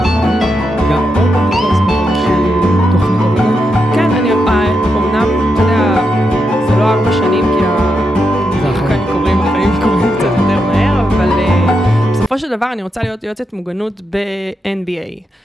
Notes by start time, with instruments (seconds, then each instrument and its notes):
0.04 upright bass E2, clean electric guitar A2 E3 A5, steel-string acoustic guitar A3 C#4 E4 A4, honky-tonk piano C#5 E5 A5
0.22 clean electric guitar A2 E3 F#5, steel-string acoustic guitar A3 C#4 E4 A4, honky-tonk piano C#5 E5 A5
0.40 upright bass C#2, steel-string acoustic guitar A2 E3 A3 C#4 E4 A4, clean electric guitar A2 E3 E5, honky-tonk piano C#5 E5 F#5
0.59 clean electric guitar A2 E3, steel-string acoustic guitar A3 C#4 E4 A4, honky-tonk piano C#5 E5 B5
0.77 upright bass D2, steel-string acoustic guitar D3 A3 D4 F#4 A4, clean electric guitar D3 A3, honky-tonk piano D5 F#5 A5
0.96 clean electric guitar D3 A3, steel-string acoustic guitar D4 F#4 A4, honky-tonk piano D5 F#5 B5
1.14 upright bass F#2, steel-string acoustic guitar D3 A3 D4 F#4 A4, clean electric guitar D3 B3, honky-tonk piano D5 F#5 B5
1.33 clean electric guitar D3 B3, steel-string acoustic guitar D4 F#4 A4, honky-tonk piano D5 F#5 A5
1.51 upright bass D2, clean electric guitar D3 A3 C6, steel-string acoustic guitar A3 D4 F#4 A4, honky-tonk piano D5 F#5 B5
1.69 upright bass F#2, clean electric guitar D3 A3, steel-string acoustic guitar D4 F#4 A4, honky-tonk piano D5 F#5 A5
1.88 upright bass D2, steel-string acoustic guitar D3 A3 D4 F#4 A4, clean electric guitar D3 A3 A5, honky-tonk piano D5 F#5 A5
2.06 clean electric guitar D3 A3 F#5, steel-string acoustic guitar D4 F#4 A4, honky-tonk piano D5 F#5 A5
2.25 upright bass D2, clean electric guitar D3 A3, steel-string acoustic guitar D3 A3 D4 F#4 A4, honky-tonk piano F#3 A3 D4
2.43 clean electric guitar D3 A3, steel-string acoustic guitar D4 F#4 A4
2.62 upright bass F#2, steel-string acoustic guitar D3 A3 D4 F#4 A4, clean electric guitar D3 B3
2.79 clean electric guitar D3 B3, steel-string acoustic guitar D4 F#4 A4, honky-tonk piano A#5
2.83 honky-tonk piano B5
3.00 upright bass A2, clean electric guitar D3 A3, steel-string acoustic guitar A3 D4 F#4 A4, honky-tonk piano D6
3.18 clean electric guitar D3 A3, steel-string acoustic guitar D4 F#4 A4, honky-tonk piano B5
3.36 upright bass B2, clean electric guitar D3 A3, steel-string acoustic guitar D3 A3 D4 F#4 A4, honky-tonk piano F#5
3.54 clean electric guitar D3 A3, steel-string acoustic guitar D4 F#4 A4, honky-tonk piano E5
3.73 upright bass A2, steel-string acoustic guitar D3 A3 D4 F#4 A4, clean electric guitar D3 A3, honky-tonk piano F#5
3.91 clean electric guitar D3 A3, honky-tonk piano F#3 A3 D4 E5, steel-string acoustic guitar D4 F#4 A4
4.09 upright bass F#2, steel-string acoustic guitar D3 A3 D4 F#4 A4, clean electric guitar D3 B3, honky-tonk piano B4
4.28 clean electric guitar D3 B3, steel-string acoustic guitar D4 F#4 A4, honky-tonk piano A4
4.45 upright bass D2, clean electric guitar D3 A3, honky-tonk piano F#3 A3 D4 F#4, steel-string acoustic guitar A3 D4 F#4 A4
4.65 upright bass F#2, clean electric guitar D3 A3, steel-string acoustic guitar D4 F#4 A4
4.83 upright bass D2, steel-string acoustic guitar D3 A3 D4 F#4 A4, clean electric guitar D3 A3
5.01 clean electric guitar D3 A3, steel-string acoustic guitar D4 F#4 A4
5.19 upright bass D2, steel-string acoustic guitar D3 A3 D4 F#4 A4, clean electric guitar D3 A3
5.38 clean electric guitar D3 A3, steel-string acoustic guitar D4 F#4 A4
5.55 upright bass F#2, steel-string acoustic guitar D3 A3 D4 F#4 A4, clean electric guitar D3 B3, honky-tonk piano A4 E5
5.60 honky-tonk piano F5
5.75 clean electric guitar D3 B3, honky-tonk piano F#3 A3 D4 C5 A5, steel-string acoustic guitar D4 F#4 A4
5.94 upright bass A2, clean electric guitar D3 A3, steel-string acoustic guitar A3 D4 F#4 A4, honky-tonk piano F#5
6.12 clean electric guitar D3 A3, steel-string acoustic guitar D4 F#4 A4
6.30 upright bass B2, steel-string acoustic guitar D3 A3 D4 F#4 A4, clean electric guitar D3 A3
6.47 clean electric guitar D3 A3, steel-string acoustic guitar D4 F#4 A4, honky-tonk piano C5 G#5
6.52 honky-tonk piano A5
6.67 upright bass A2, steel-string acoustic guitar D3 A3 D4 F#4 A4, clean electric guitar D3 A3, honky-tonk piano F#3 A3 D4 C5 A5
6.86 clean electric guitar D3 A3, steel-string acoustic guitar D4 F#4 A4, honky-tonk piano A4 F5
7.04 upright bass F#2, steel-string acoustic guitar D3 A3 D4 F#4 A4, clean electric guitar D3 B3, honky-tonk piano A4 F5
7.21 clean electric guitar D3 B3, honky-tonk piano F#3 A3 D4 F#4, steel-string acoustic guitar D4 F#4 A4
7.25 honky-tonk piano D5
7.41 upright bass D2, clean electric guitar D3 A3, steel-string acoustic guitar A3 D4 F#4 A4, honky-tonk piano F#4 D5
7.58 upright bass F#2, clean electric guitar D3 A3, steel-string acoustic guitar D4 F#4 A4, honky-tonk piano D5
7.77 upright bass D2, steel-string acoustic guitar D3 A3 D4 F#4 A4, clean electric guitar D3 A3
7.96 clean electric guitar D3 A3, steel-string acoustic guitar D4 F#4 A4
8.15 upright bass G1, clean electric guitar G2 D3, steel-string acoustic guitar G3 D4 G4 B4, honky-tonk piano G3 B3 D4
8.33 clean electric guitar G2 D3, steel-string acoustic guitar D4 G4 B4
8.51 upright bass B1, clean electric guitar G2 E3, steel-string acoustic guitar G3 D4 G4 B4
8.70 clean electric guitar G2 E3, steel-string acoustic guitar D4 G4 B4
8.88 upright bass D2, clean electric guitar G2 D3, honky-tonk piano G3 B3 D4, steel-string acoustic guitar G3 D4 G4 B4
9.06 clean electric guitar G2 D3, steel-string acoustic guitar D4 G4 B4
9.25 upright bass E2, clean electric guitar G2 D3, steel-string acoustic guitar G3 D4 G4 B4
9.41 clean electric guitar G2 D3, steel-string acoustic guitar G4 B4, honky-tonk piano G#5
9.46 steel-string acoustic guitar D4, honky-tonk piano F5 A5
9.62 upright bass D2, clean electric guitar G2 D3, steel-string acoustic guitar G3 D4 G4 B4, honky-tonk piano F5 A5
9.81 clean electric guitar G2 D3, steel-string acoustic guitar D4 G4 B4, honky-tonk piano A4 F5
9.99 upright bass B1, clean electric guitar G2 E3, steel-string acoustic guitar G3 D4 G4 B4, honky-tonk piano A4 F5
10.17 clean electric guitar G2 E3, honky-tonk piano G3 B3 D4 F4 D5, steel-string acoustic guitar D4 G4 B4
10.36 upright bass G1, clean electric guitar G2 D3, steel-string acoustic guitar G3 D4 G4 B4, honky-tonk piano F4 D5
10.54 upright bass B1, clean electric guitar G2 D3, steel-string acoustic guitar D4 G4 B4, honky-tonk piano D5
10.73 upright bass G1, clean electric guitar G2 D3, steel-string acoustic guitar G3 D4 G4 B4
10.91 clean electric guitar G2 D3, steel-string acoustic guitar D4 G4 B4
11.10 upright bass D2, steel-string acoustic guitar D3 A3 D4 F#4 A4, clean electric guitar D3 A3, honky-tonk piano F#3 A3 D4
11.26 clean electric guitar D3 A3, steel-string acoustic guitar D4 F#4 A4, honky-tonk piano D5 A#5
11.31 honky-tonk piano B5
11.46 upright bass F#2, steel-string acoustic guitar D3 A3 D4 F#4 A4, clean electric guitar D3 B3, honky-tonk piano C5 A5
11.65 clean electric guitar D3 B3, steel-string acoustic guitar D4 F#4 A4, honky-tonk piano A4 F#5
11.83 upright bass A2, clean electric guitar D3 A3, steel-string acoustic guitar A3 D4 F#4 A4
12.01 clean electric guitar D3 A3, steel-string acoustic guitar D4 F#4 A4
12.20 upright bass B1, steel-string acoustic guitar D3 A3 D4 F#4 A4, clean electric guitar D3 A3